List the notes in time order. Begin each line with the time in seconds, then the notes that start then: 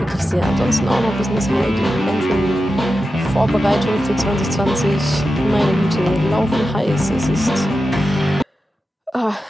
Already playing: C2
0.07 mid tom
0.19 F1, floor tom
0.31 floor tom
0.42 C2 C3 G3 C4, kick, open hi-hat, splash, shaker
0.54 snare
0.67 D2 D3 A3, shaker
0.78 C2 C3 G3
0.90 snare, open hi-hat, shaker
1.01 C2 C3 G3 C4
1.14 shaker
1.26 shaker
1.37 kick, open hi-hat, shaker
1.49 C3 C4 G4
1.60 A2 A3 E4 A4, kick, shaker
1.73 snare
1.83 C2 C3 G3, snare, open hi-hat, shaker
1.95 G2 G3 D4 G4
2.08 shaker
2.19 F#2 F#3 C#4 F#4
2.31 kick, open hi-hat, shaker
2.44 snare
2.55 shaker
2.66 C2 C3 G3, shaker
2.78 C2 C3 G3, snare, open hi-hat, shaker
3.02 muted distorted electric guitar stroke, shaker
3.14 E2 E3 B3, shaker
3.25 C2 C3 G3, kick, open hi-hat, shaker
3.48 D2 D3 A3 D4, kick, shaker
3.60 snare
3.71 C2 C3 G3, snare, open hi-hat, shaker
3.85 A2 A3 E4
3.96 C2 C3 G3 C4, shaker
4.18 D1 D2 A2 D3, kick, open hi-hat, shaker
4.30 snare
4.43 F1 F2 C3, shaker
4.54 D1 D2 A2, shaker
4.66 snare, open hi-hat, shaker
4.77 D1 D2 A2 D3
4.90 shaker
5.03 shaker
5.13 kick, open hi-hat, shaker
5.24 D2 D3 A3
5.36 C2 C3 G3 C4, kick, shaker
5.47 snare
5.59 D1 D2 A2, snare, open hi-hat, shaker
5.71 A1 A2 E3 A3
5.83 shaker
5.94 G#1 G#2 D#3 G#3
6.06 kick, open hi-hat, shaker
6.17 snare
6.30 shaker
6.41 D1 D2 A2, shaker
6.52 D1 D2 A2, snare, open hi-hat, shaker
6.76 muted picked electric bass stroke, muted distorted electric guitar stroke, shaker
6.87 G1 G2 D3
6.99 C2 C3 G3, kick, open hi-hat, shaker
7.10 F1 F2 C3
7.23 G#1 G#2 D#3, kick, shaker
7.34 D1 D2 A2, snare
7.45 G1 G2 D3 G3, snare, open hi-hat, shaker
7.69 C2 C3 G3 C4, shaker
7.82 shaker
7.92 G1 G2 D3, kick, crash
7.97 G3
8.16 G1 G3
8.21 D3
8.38 G2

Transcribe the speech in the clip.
wirklich sehr. Ansonsten auch noch Business High, die Mentoring-Vorbereitung für 2020. Meine Güte, laufen heiß. Es ist Ah,